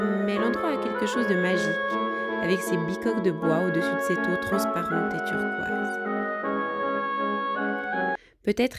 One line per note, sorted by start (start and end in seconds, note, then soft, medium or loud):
0.00 0.28 F#2 medium
0.00 0.15 A3 medium
0.00 0.14 A4 medium
0.00 0.36 D#5 medium
0.00 0.38 D#5 loud
0.36 1.05 F2 loud
0.36 0.52 G#3 medium
0.36 0.53 F4 medium
0.36 0.55 C#5 medium
0.36 0.58 C#5 medium
0.55 0.96 A4 loud
0.55 0.98 A4 medium
0.75 0.91 G#3 medium
0.75 0.91 F4 medium
0.95 1.15 B4 medium
0.95 1.16 B4 medium
1.14 1.82 F2 medium
1.14 1.30 G#3 medium
1.14 1.30 F4 medium
1.14 3.04 C#5 loud
1.14 3.05 C#5 loud
1.53 1.69 G#3 medium
1.53 1.69 F4 medium
1.91 2.58 F#2 medium
1.91 2.07 A3 medium
1.91 2.07 E4 medium
2.28 2.44 A3 medium
2.28 2.44 E4 medium
2.66 3.33 F#2 medium
2.66 2.82 A3 medium
2.66 2.82 E4 medium
3.04 3.20 A3 medium
3.04 3.21 E4 medium
3.40 4.07 F#2 loud
3.40 3.57 A3 medium
3.40 3.58 C#4 medium
3.40 4.54 C#5 loud
3.78 3.94 A3 medium
3.78 3.96 C#4 medium
4.15 4.82 F#2 medium
4.15 4.31 A3 medium
4.15 4.32 C#4 medium
4.52 4.68 A3 medium
4.52 4.70 C#4 medium
4.52 4.93 E5 loud
4.52 4.94 E5 medium
4.91 5.60 F#2 medium
4.91 5.07 G#3 medium
4.91 5.07 C4 medium
4.91 6.07 F#5 loud
4.91 6.08 F#5 medium
5.30 5.46 G#3 medium
5.30 5.47 C4 medium
5.68 6.34 F#2 medium
5.68 5.84 G#3 medium
5.68 5.85 C4 medium
6.05 6.21 G#3 medium
6.05 6.22 C4 medium
6.05 6.43 D#5 loud
6.05 6.45 D#5 medium
6.42 7.01 E2 loud
6.42 6.59 G#3 medium
6.42 6.59 C#4 medium
6.42 7.24 C#5 loud
6.42 7.57 C#5 loud
6.81 6.97 G#3 medium
6.81 6.98 C#4 medium
7.18 7.84 E2 medium
7.18 7.34 G#3 medium
7.18 7.35 C#4 medium
7.55 7.71 G#3 medium
7.55 7.73 C#4 medium
7.55 7.93 F#5 medium
7.55 7.94 F#5 loud
7.92 8.15 D#2 loud
7.92 8.08 F#3 medium
7.92 8.09 C4 medium
7.92 8.15 G#5 medium